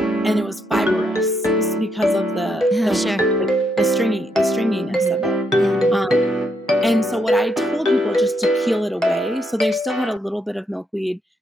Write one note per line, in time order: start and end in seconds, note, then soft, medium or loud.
0.00 0.37 G3 medium
0.00 0.37 A3 medium
0.00 0.37 C#4 medium
0.00 0.37 E4 medium
0.00 0.24 C#5 medium
0.71 0.86 G3 medium
0.71 0.85 A3 medium
0.71 0.86 C#4 medium
0.71 0.85 E4 loud
0.86 1.17 F#3 medium
0.86 1.17 A3 medium
0.86 1.17 D4 medium
0.86 1.17 E4 medium
0.86 1.17 F#4 medium
1.16 1.43 A4 medium
1.44 1.75 F#3 medium
1.44 1.75 A3 medium
1.44 1.75 D4 medium
1.44 1.75 E4 medium
1.44 2.05 A4 medium
2.02 2.48 F#3 medium
2.02 2.48 A3 medium
2.02 2.48 D4 medium
2.02 2.48 E4 medium
2.02 2.63 D5 loud
2.61 2.88 B4 medium
2.90 3.05 F#3 medium
2.90 3.05 A3 medium
2.90 3.05 D4 medium
2.90 3.05 E4 medium
3.19 3.49 G3 medium
3.19 3.49 C4 medium
3.19 3.50 E4 medium
3.19 3.50 G4 medium
3.19 3.46 A4 medium
3.48 3.76 C5 medium
3.77 4.08 G3 medium
3.77 4.08 C4 medium
3.77 4.08 E4 medium
3.77 4.08 G4 loud
3.77 4.38 C5 medium
4.35 4.81 G3 medium
4.35 4.81 C4 medium
4.35 4.81 E4 medium
4.35 4.81 G4 medium
4.35 4.90 E5 loud
4.94 5.21 C5 medium
5.23 5.38 G3 medium
5.23 5.38 C4 medium
5.23 5.38 E4 medium
5.23 5.38 G4 medium
5.52 5.82 B2 medium
5.52 5.82 G3 medium
5.52 5.83 B3 medium
5.52 5.83 D4 medium
5.52 5.83 F#4 medium
5.52 5.79 G4 medium
5.81 6.09 B4 medium
6.10 6.41 B2 medium
6.10 6.41 G3 medium
6.10 6.41 B3 medium
6.10 6.41 D4 medium
6.10 6.41 E4 medium
6.10 6.65 B4 medium
6.68 7.14 B2 medium
6.68 7.14 G3 medium
6.68 7.14 B3 medium
6.68 7.14 D4 medium
6.68 7.14 F#4 medium
6.68 7.23 D5 loud
7.28 7.55 B4 medium
7.56 7.71 B2 medium
7.56 7.71 G3 medium
7.56 7.71 B3 medium
7.56 7.71 D4 medium
7.56 7.72 E4 loud
7.85 8.16 G3 medium
7.85 8.16 B3 medium
7.85 8.16 D4 medium
7.85 8.16 E4 medium
7.85 8.16 G4 medium
8.15 8.42 B4 medium
8.43 8.74 G3 medium
8.43 8.74 B3 medium
8.43 8.74 D4 medium
8.43 8.74 E4 loud
8.43 8.98 B4 loud
9.02 9.47 G3 medium
9.02 9.47 B3 medium
9.02 9.47 D4 medium
9.02 9.47 E4 medium
9.02 9.56 E5 loud
9.60 9.73 D5 medium
9.89 10.04 G3 medium
9.89 10.05 B3 medium
9.89 10.05 D4 medium
9.89 10.05 F#4 loud